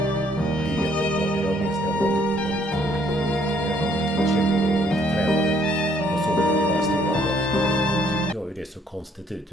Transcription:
Already playing: grand piano C2 G3 G4 D#5, cello D#3, violin G4 D5
0.37 grand piano D#2, cello G3, violin A#4 D#5
0.77 grand piano G3 G4 A#4
1.63 violin A#5
2.00 grand piano G3 G4 A#4
2.38 violin G5
2.72 grand piano D2, cello G#3, violin F5
3.08 grand piano G#3 F4 A#4
3.80 grand piano D#2, cello G3
4.17 grand piano G3 D#4 A#4
4.91 grand piano D#2, cello G3, violin D#5 G5
5.28 grand piano G3 D#4 A#4
5.64 violin A5
5.99 cello F3, violin D5 A#5
6.36 cello D#3, grand piano G3 D#4 A#4
6.75 cello D3
7.14 grand piano C2, cello C3, violin C5 A5
7.53 cello D#3, grand piano G3 D#4 C5
7.92 cello F3

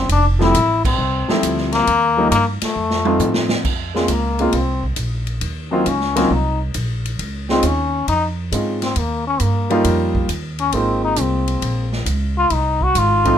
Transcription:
0.09 upright bass F1, trombone D4, kick, ride
0.39 grand piano F3 G3 A3 C4 E4, trombone E4, snare
0.54 upright bass A1, kick, hi-hat pedal, ride
0.85 trombone C4, kick, crash
0.98 upright bass C2
1.28 grand piano F3 G3 A3 C4 E4, muted upright bass stroke, snare
1.43 upright bass D2, kick, hi-hat pedal, ride
1.58 snare
1.72 trombone A#3, snare, ride
1.87 upright bass D#2, kick, ride
2.17 grand piano F3 G3 A#3 C#4 D#4
2.31 upright bass G2, trombone A#3, kick, hi-hat pedal, ride
2.61 trombone A3, muted upright bass stroke, snare, ride
2.76 upright bass F2
2.90 snare
3.05 grand piano F3 A3 C4 D#4 F4, high tom
3.19 upright bass A2, floor tom, hi-hat pedal
3.34 snare
3.49 snare
3.65 upright bass F2, kick, crash
3.94 grand piano G#3 A#3 C4 C#4 F4, trombone G#3, snare
4.08 upright bass C#2, trombone A#3, kick, hi-hat pedal, ride
4.39 grand piano G#3 A#3 C4 C#4 F4, ride
4.53 upright bass C2, trombone C4, kick, ride
4.83 kick
4.96 upright bass A#1, kick, hi-hat pedal, ride
5.27 ride
5.41 upright bass D#2, kick, ride
5.71 grand piano F#3 A#3 C#4 D#4 F4, trombone C4
5.86 upright bass C#2, trombone C#4, kick, hi-hat pedal, ride
6.01 snare
6.15 grand piano F#3 A#3 C4 D#4 F4, snare, ride
6.30 upright bass C2, trombone D#4, kick
6.74 upright bass A#1, kick, hi-hat pedal, ride
7.06 ride
7.19 upright bass C#2, kick, ride
7.49 grand piano G#3 C4 C#4 D#4 F4, trombone C4, snare
7.63 upright bass D#2, trombone C#4, kick, hi-hat pedal, ride
8.08 upright bass F2, trombone D#4, kick, ride
8.52 upright bass G#2, grand piano G#3 C4 C#4 D#4 F4, kick, hi-hat pedal, ride
8.82 trombone C4, snare, ride
8.96 upright bass D#2, trombone A#3, kick, ride
9.27 trombone C#4
9.40 upright bass G2, trombone A#3, kick, hi-hat pedal, ride
9.70 grand piano G3 A#3 C#4 D#4 F4, ride
9.84 upright bass F2, kick, ride
10.15 kick
10.29 upright bass D#2, kick, hi-hat pedal, ride
10.59 trombone C#4, ride
10.72 upright bass G#1, grand piano G#3 A#3 C4 D#4 F4, trombone C4, kick, ride
11.05 trombone D#4
11.16 upright bass C2, kick, hi-hat pedal, ride
11.20 trombone C4
11.48 ride
11.62 upright bass A#1, kick, ride
11.93 snare
12.06 upright bass C#2, kick, hi-hat pedal, ride
12.38 trombone F4
12.50 upright bass C2, trombone D#4, kick, ride
12.81 trombone F#4, kick
12.95 upright bass G#1, trombone F4, kick, hi-hat pedal, ride
13.25 grand piano F3 A3 C4 D#4 F4, kick, ride

